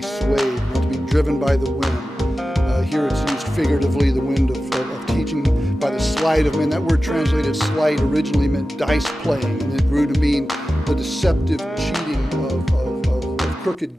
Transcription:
Already playing: C3 G#3 A#3 C4 D#4 G4 A#4
0.03 G#3, closed hi-hat
0.20 G#1 G#3 C4 G4 A#4, closed hi-hat
0.39 clap, closed hi-hat
0.57 G#1, closed hi-hat
0.74 D#2 G#3 C4 G4 A#4, closed hi-hat
0.93 F2, closed hi-hat
1.11 kick, closed hi-hat
1.28 G#3 C4 G4 A#4
1.47 kick, closed hi-hat
1.64 D#2 G#3 C4 G4 A#4, closed hi-hat
1.83 D#2, clap, closed hi-hat
2.18 G#1 G#3 C4 G4 A#4, kick, closed hi-hat
2.38 F3, closed hi-hat
2.55 G#1 G#3 C4 F4 G4 A#4, kick, closed hi-hat
2.74 F2
2.92 D#3, closed hi-hat
3.09 G#1 G#3 C4 G4 A#4, closed hi-hat
3.28 clap, closed hi-hat
3.46 G#1, closed hi-hat
3.63 D#2 G#3 C4 G4 A#4, closed hi-hat
3.82 F2, closed hi-hat
4.00 kick, closed hi-hat
4.17 G#3 C4 G4 A#4
4.37 kick, closed hi-hat
4.53 G#3 C4 G4 A#4, closed hi-hat
4.73 clap, closed hi-hat
5.08 A#2 C3 G#3 A#3 C4 D#4 A#4, kick, closed hi-hat
5.27 closed hi-hat
5.44 A#1 G#3 C4 D#4 A#4, kick, closed hi-hat
5.63 G2
5.81 G#3, closed hi-hat
5.98 A#1 G#3 C4 D#4 A#4, closed hi-hat
6.18 clap, closed hi-hat
6.35 A#1, closed hi-hat
6.52 G#2 G#3 C4 D#4 A#4, closed hi-hat
6.71 G2, closed hi-hat
6.89 kick, closed hi-hat
7.06 G#3 A#3 C4 D#4 A#4
7.26 kick, closed hi-hat
7.42 G#2 G#3 C4 D#4 A#4, closed hi-hat
7.62 G#2, clap, closed hi-hat
7.97 A#1 G#3 C4 D#4 A#4, kick, closed hi-hat
8.16 closed hi-hat
8.33 A#1 G#3 C4 D#4 A#4, kick, closed hi-hat
8.52 G2
8.70 closed hi-hat
8.87 A#1 G#3 A#3 C4 D#4 A#4, closed hi-hat
9.06 A#3, clap, closed hi-hat
9.24 A#1, closed hi-hat
9.42 G#2 G#3 C4 D#4 A#4, closed hi-hat
9.60 G2, closed hi-hat
9.78 kick, closed hi-hat
9.96 G#3 C4 D#4 A#4
10.15 kick, closed hi-hat
10.32 G#3 C4 D#4 A#4, closed hi-hat
10.50 clap, closed hi-hat
10.69 D#2, closed hi-hat
10.86 G#3 C4 D#4 A#4, kick, closed hi-hat
11.05 closed hi-hat
11.23 G#1 G#3 C4 G4 A#4, kick, closed hi-hat
11.41 F2
11.59 G#3, closed hi-hat
11.77 G#1 G#3 C4 G4 A#4, closed hi-hat
11.95 clap, closed hi-hat
12.13 G#1, closed hi-hat
12.31 D#2 G#3 C4 G4 A#4, closed hi-hat
12.50 F2, closed hi-hat
12.68 kick, closed hi-hat
12.85 G#3 C4 G4 A#4
13.04 kick, closed hi-hat
13.21 D#2 G#3 C4 G4 A#4, closed hi-hat
13.40 D#2, clap, closed hi-hat

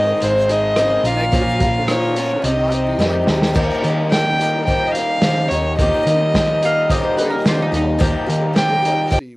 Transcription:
Already playing: G#2 D#3 G#3 C4 D#4 G#4 D#5
0.20 G#1 G#3 C4 D#4 G#4 C5, closed hi-hat
0.49 G#3 C4 D#4 G#4 D#5, closed hi-hat
0.76 G#2 D#3 G#3 C4 D#4 G#4, cross-stick, closed hi-hat
1.04 A#1 A#2 F4 A#4 F5, closed hi-hat
1.08 C#4
1.32 A#1 A#2 F3 C#4 F4 A#4, kick, closed hi-hat
1.60 A#2 F3 C#4 F4 A#4, kick, closed hi-hat
1.88 A#2 F3 C#4 F4 A#4 C#5, cross-stick, closed hi-hat
2.16 C#4 F4 A#4, closed hi-hat
2.42 C2 C3 D#3 C4 D#4 G4, closed hi-hat
2.46 D#5
2.70 C4 D#4 G4, closed hi-hat
2.98 F2 C3 D#3 G3 C4 D#4 G4, snare
3.27 D#2 D#4 G4, snare
3.31 C4
3.42 snare
3.55 D#2 D#3 F3 G3 A#3 D#4 G4 A#4, kick, crash
3.82 D#3 A#3 D#4 G4, closed hi-hat
4.10 F3 A#3 D#4 G4 G5, snare, closed hi-hat
4.39 A#3 D#4 G4, closed hi-hat
4.65 D#3 F3 A#3 D#4 G4 G5, kick, closed hi-hat
4.87 D#5
4.92 G4 F5, closed hi-hat
4.97 A#3 D#4
5.22 D#3 F3 A#3 D#4, snare, closed hi-hat
5.27 G4
5.48 D#2 G4 C#5, closed hi-hat
5.53 A#3 D#4
5.77 D#2 D#3 F3 G3 A#3 D#4 A#4 D#5, kick, closed hi-hat
5.81 G4
6.06 D#3 A#3 D#4 G4, closed hi-hat
6.34 F3 A#3 D#4 G4, kick, snare, closed hi-hat
6.63 A#3 D#4 G4 F5, closed hi-hat
6.90 D#3 F3 A#3 D#4 G4 D#5, kick, closed hi-hat
7.04 C5
7.17 A#3 D#4 G4 B4, closed hi-hat
7.30 A#4
7.45 D#3 F3 A#3 D#4 F4 G4, snare, closed hi-hat
7.62 D#4
7.72 D#2 A#3 D#4 G4, closed hi-hat
7.76 D#4
7.98 D#2 D#3 F3 G3 A#3 D#4 G4 A#4, kick, closed hi-hat
8.26 D#3 A#3 D#4 G4, closed hi-hat
8.53 F3 A#3 D#4 G4 G5, snare, closed hi-hat
8.82 A#3 D#4 G4, closed hi-hat
9.11 D#3 F3 A#3 D#4 G4 G5, kick, closed hi-hat

